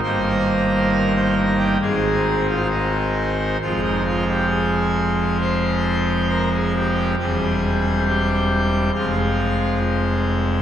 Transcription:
<<
  \new Staff \with { instrumentName = "Pipe organ" } { \time 4/4 \key f \minor \tempo 4 = 68 c''4 bes'16 c''16 bes'16 g'16 aes'8. f'16 ees'4 | f'16 ees'16 f'16 g'16 aes'4 c''4 bes'16 aes'16 g'8 | aes'4 g'4 f'4 r4 | }
  \new Staff \with { instrumentName = "Pipe organ" } { \clef bass \time 4/4 \key f \minor <g,, g, ees bes ees'>2 <aes,, aes, ees aes c'>2 | <f,, f, f aes c'>1 | <e,, e, g c'>2 <f,, f, aes c'>2 | }
>>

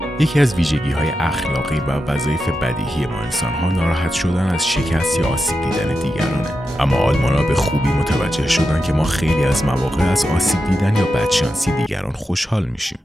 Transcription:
<<
  \new Staff \with { instrumentName = "Clean electric guitar" } { \time 5/4 \key e \lydian \tempo 4 = 126 cis''8 ais'8 gis'8 fis'8 ais'4 cis''4 r8 ais'8 | cis''8 ais'8 gis'8 fis'8 ais'4 cis''4 r8 ais'8 | cis''8 b'8 ais'8 gis'8 b'4 dis''4 r8 b'8 | cis''8 b'8 ais'8 gis'8 b'4 dis''4 r8 b'8 |
cis''8 ais'8 gis'8 fis'8 gis'4 b'4 r8 gis'8 | }
  \new Staff \with { instrumentName = "Clean electric guitar" } { \time 5/4 \key e \lydian << { r8 dis'4 fis'8 ais4 dis'8 ais4 dis'8 | r8 dis'4 e'16 fis'16 ais4 dis'8 ais4 dis'8 | r8 dis'4 b'8 b4 dis'8 b4 dis'8 | r8 dis'4 b'8 b4 dis'8 b4 dis'8 |
<e b dis' e'>8 dis'4 e'8 b4 dis'8 b4 dis'8 | } \\ { b,4 fis4. fis,4. b,4 | b,4 fis4. fis,4. b,4 | e,4 e4. b,4. e,4 | e,4 e4. b,4. e,4 |
cis4 e4. gis,4. cis4 | } >> }
  \new Staff \with { instrumentName = "Fingered electric bass" } { \clef bass \time 5/4 \key e \lydian r1 r4 | r1 r4 | e,8 r16 e,8 r16 e,8 r16 e,8 r16 e8 r16 b,,8 r16 e,8~ | e,16 e8 r8 b,,8. e8 r16 e8 r16 e,8. d,8. |
cis,8 r16 cis,8 r16 cis,8 r16 cis,8 r16 cis8 r16 gis,,8 r16 b,,8 | }
  \new DrumStaff \with { instrumentName = "Drums" } \drummode { \time 5/4 r4 r4 r4 r4 r4 | r4 r4 r4 r4 r4 | <hh bd>8 hh8 <hh bd sn>8 hh8 <hh sn>8 hh8 <hh sn>8 hh8 <hh sn>8 <hh bd sn>8 | <hh bd>8 <hh bd>8 <hh bd>8 hh8 <hh sn>8 hh8 <hh sn>8 hh8 <hh bd sn>8 <hh bd>8 |
<hh bd>8 <hh sn>8 <hh bd>8 hh8 <hh sn>8 hh8 <hh sn>8 hh8 hh8 <hh bd>8 | }
>>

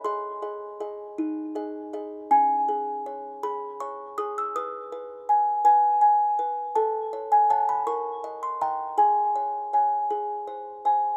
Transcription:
\new Staff \with { instrumentName = "Music box" } { \time 6/8 \key gis \phrygian \tempo 4. = 54 << { <dis'' bis''>4. r4. | gis''4. b''8 cis'''8 dis'''16 e'''16 | dis'''4. gis''4. | a''8. gis''16 a''16 b''16 cis'''8. bis''16 ais''8 |
gis''4. r4. | } \\ { gis'8 <gis' dis''>8 <gis' dis''>8 dis'8 <gis' dis''>8 <gis' dis''>8 | cis'8 gis'8 cis''8 gis'8 cis''8 gis'8 | b'8 b'8 gis''8 b'8 gis''8 b'8 | a'8 cis''8 <cis'' fis''>8 ais'8 dis''8 <dis'' g''>8 |
gis'8 cis''8 <cis'' gis''>8 gis'8 bis'8 <bis' gis''>8 | } >> }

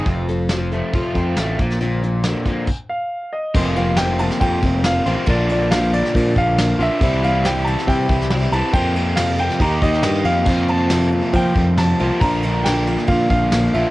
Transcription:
<<
  \new Staff \with { instrumentName = "Grand piano" } { \time 4/4 \key f \major \tempo 4 = 138 r1 | r2 r8 f''4 ees''8~ | ees''8 f''8 g''8 a''8 g''4 f''4 | d''8 d''8 f''8 d''4 f''4 e''8~ |
e''8 f''8 g''8 a''8 g''4. a''8 | g''4 f''8 g''8 bes''8 ees''4 f''8~ | f''8 a''4. g''4 a''4 | bes''4 g''4 f''8 f''4 e''8 | }
  \new Staff \with { instrumentName = "Steel-string acoustic guitar" } { \time 4/4 \key f \major <f, c f c' f' a'>8 <f c' f' a'>8 <f c' f' a'>8 <f c' f' a'>8 <f, c f c' f' a'>8 <f c' f' a'>8 <f c' f' a'>8 <f bes c' f'>8 | <bes, d f bes c' f'>8 <f bes c' f'>8 <f bes c' f'>8 <f bes c' f'>8 r2 | <f, c f bes c' f'>8 <f bes c' f'>8 <f, c f bes c' f'>8 <f bes c' f'>8 <f bes c' f'>8 <f bes c' f'>8 <f, c f bes c' f'>8 <f bes c' f'>8 | <bes, f bes d' f'>8 <bes d' f'>8 <bes, f bes d' f'>8 bes8 <f bes d' f'>8 <bes d' f'>8 <bes, f bes d' f'>8 <bes d' f'>8 |
<c g c' e' g'>8 <c' e' g'>8 <c g c' e' g'>8 <c' e' g'>8 <g c' e' g'>8 <c' e' g'>8 <c g c' e' g'>8 <c' e' g'>8 | <f, c f bes c' f'>8 <f bes c' f'>8 <f, c f bes c' f'>8 <f bes c' f'>8 <ees bes ees' g'>8 <bes ees' g'>8 <ees bes ees' g'>8 <bes ees' g'>8 | <f, c f bes c' f'>8 <f bes c' f'>8 <f, c f bes c' f'>8 <f bes c' f'>8 <f bes c' f'>8 <f bes c' f'>8 <f, c f bes c' f'>8 <f bes c' f'>8 | <bes, f bes d' f'>8 <bes d' f'>8 <bes, f bes d' f'>8 <bes d' f'>8 <f bes d' f'>8 <bes d' f'>8 <bes, f bes d' f'>8 <bes d' f'>8 | }
  \new Staff \with { instrumentName = "Overdriven electric guitar" } { \time 4/4 \key f \major f,4 f8 a8 f'8 c'8 a8 bes,8 | bes,4 d8 bes8 r2 | <f, c f bes c' f'>2.~ <f, c f bes c' f'>8 <f, c f bes c' f'>8 | <bes, d bes d' f'>2.~ <bes, d bes d' f'>8 <bes, d bes d' f'>8 |
<c e g c' e'>2.~ <c e g c' e'>8 <c e g c' e'>8 | <f, c f bes c' f'>2 <ees bes ees' g'>2 | <f, c f bes c' f'>2.~ <f, c f bes c' f'>8 <f, c f bes c' f'>8 | <bes, d bes d' f'>2.~ <bes, d bes d' f'>8 <bes, d bes d' f'>8 | }
  \new Staff \with { instrumentName = "Picked electric bass" } { \clef bass \time 4/4 \key f \major f,,2 r8 f,8 a,,8 bes,,8~ | bes,,4. r2 r8 | f,,2 f,8 f,,4 a,,16 r16 | bes,,2 bes,8 bes,,4 bes,,16 r16 |
c,2 c8 c,4 c,16 r16 | f,2 ees,8 ees,8 g,8 f,8 | f,2 f8 f,4 c,16 r16 | bes,,2 bes,8 bes,,4 bes,,16 r16 | }
  \new DrumStaff \with { instrumentName = "Drums" } \drummode { \time 4/4 <hh bd>8 hh8 <hh sn>8 hh8 <hh bd>8 <hh bd>8 <hh sn>8 <hh bd>16 sn16 | hh8 hh8 <hh sn>8 <hh bd>8 <cymc bd>4 r4 | <cymc bd>8 cymr8 <cymr sn>8 cymr16 sn16 <bd cymr>8 <bd cymr>8 <cymr sn>8 cymr8 | <bd cymr>8 cymr8 <cymr sn>8 cymr16 sn16 <bd cymr>8 <bd cymr>8 <cymr sn>8 cymr8 |
<bd cymr>8 cymr8 <cymr sn>8 cymr16 sn16 <bd cymr>8 <bd cymr>16 sn16 <cymr sn>8 cymr8 | <bd cymr>8 cymr8 <cymr sn>8 cymr16 sn16 <bd cymr>8 <bd cymr>16 sn16 <cymr sn>8 cymr8 | <cymc bd>8 cymr8 <cymr sn>8 cymr8 <bd cymr>8 <bd cymr>8 <cymr sn>8 cymr8 | <bd cymr>8 cymr8 <cymr sn>8 cymr16 sn16 <bd cymr>8 <bd cymr>8 <cymr sn>8 cymr8 | }
>>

